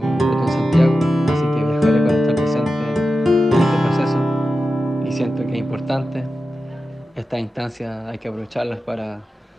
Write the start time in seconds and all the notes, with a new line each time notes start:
Already playing: C3 E3 G3
0.20 C3
0.47 D4
0.73 E3
1.01 E4
1.28 D3
1.82 A3
2.09 A3
2.37 D3
2.66 D4
2.96 A3
3.26 F4
3.51 C3 E3
3.56 G3 D4
3.61 E4